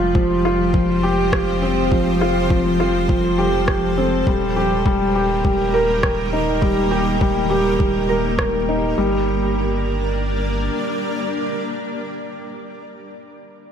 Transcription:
0.00 4.24 F1 medium
0.00 0.15 F3 medium
0.00 4.23 F3 medium
0.00 4.23 G3 medium
0.00 4.23 C4 medium
0.00 0.14 F4 medium
0.00 1.89 G4 medium
0.00 4.23 C5 medium
0.15 0.43 F3 medium
0.15 kick medium
0.45 0.61 F4 medium
0.74 1.02 F3 medium
0.74 kick medium
1.03 1.20 G4 medium
1.33 1.50 G4 medium
1.33 kick medium
1.33 cross-stick medium
1.62 1.90 C4 medium
1.92 2.20 F3 medium
1.92 4.25 A4 medium
1.92 kick medium
2.21 2.49 F4 medium
2.50 2.78 F3 medium
2.50 kick medium
2.80 2.96 F4 medium
3.09 3.37 F3 medium
3.09 kick medium
3.38 3.55 G4 medium
3.68 3.85 G4 medium
3.68 kick medium
3.68 cross-stick medium
3.98 4.25 C4 medium
4.27 8.94 D#1 medium
4.27 8.94 D#3 medium
4.27 8.94 G3 medium
4.27 4.55 G3 medium
4.27 8.93 A#3 medium
4.27 8.94 G4 medium
4.27 8.94 A#4 medium
4.27 kick medium
4.56 4.84 G4 medium
4.86 5.13 G3 medium
4.86 kick medium
5.15 5.32 G4 medium
5.45 5.72 G3 medium
5.45 kick medium
5.74 5.90 A#4 medium
6.03 6.20 A#4 medium
6.03 kick medium
6.03 cross-stick medium
6.33 6.61 D#4 medium
6.62 6.90 G3 medium
6.62 kick medium
6.91 7.19 G4 medium
7.21 7.49 G3 medium
7.21 kick medium
7.50 7.67 G4 medium
7.79 8.07 G3 medium
7.79 kick medium
8.09 8.26 A#4 medium
8.39 8.55 A#4 medium
8.39 kick medium
8.39 cross-stick medium
8.69 8.96 D#4 medium
8.97 10.70 G1 medium
8.97 12.06 G3 medium
8.97 9.25 G3 medium
8.97 12.06 A#3 medium
8.97 12.06 D4 medium
8.97 12.06 A#4 medium
8.97 12.06 D5 medium

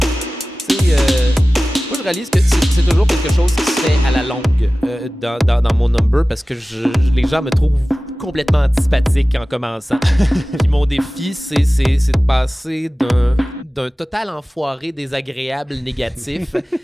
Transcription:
0.02 snare loud
0.02 closed hi-hat medium
0.21 closed hi-hat medium
0.41 closed hi-hat medium
0.60 closed hi-hat medium
0.70 snare medium
0.79 kick loud
0.79 closed hi-hat medium
0.79 crash soft
0.98 snare medium
0.98 closed hi-hat medium
1.08 kick medium
1.08 snare medium
1.18 closed hi-hat medium
1.37 kick loud
1.37 closed hi-hat medium
1.56 snare loud
1.56 closed hi-hat medium
1.75 snare medium
1.75 closed hi-hat medium
1.94 closed hi-hat medium
2.14 closed hi-hat medium
2.33 kick loud
2.33 closed hi-hat medium
2.33 crash soft
2.52 snare medium
2.52 closed hi-hat medium
2.62 kick loud
2.62 snare medium
2.71 closed hi-hat medium
2.91 kick loud
2.91 closed hi-hat medium
3.10 snare loud
3.10 closed hi-hat medium
3.29 kick medium
3.29 closed hi-hat medium
3.48 closed hi-hat medium
3.58 snare medium
3.68 snare medium
3.68 closed hi-hat medium
3.77 snare medium
3.87 kick loud
4.16 snare medium
4.44 kick medium
4.83 snare medium
5.41 kick loud
5.70 kick loud
5.98 kick loud
6.85 snare medium
6.94 kick loud
7.24 snare medium
7.52 kick loud
7.91 snare medium
8.48 kick loud
8.77 kick loud
8.77 snare medium
9.06 kick medium
9.93 snare medium
10.02 kick loud
10.31 snare medium
10.60 kick medium
10.98 snare medium
11.56 kick loud
11.85 kick medium
12.14 kick medium
13.01 snare medium
13.10 kick loud
13.39 snare medium

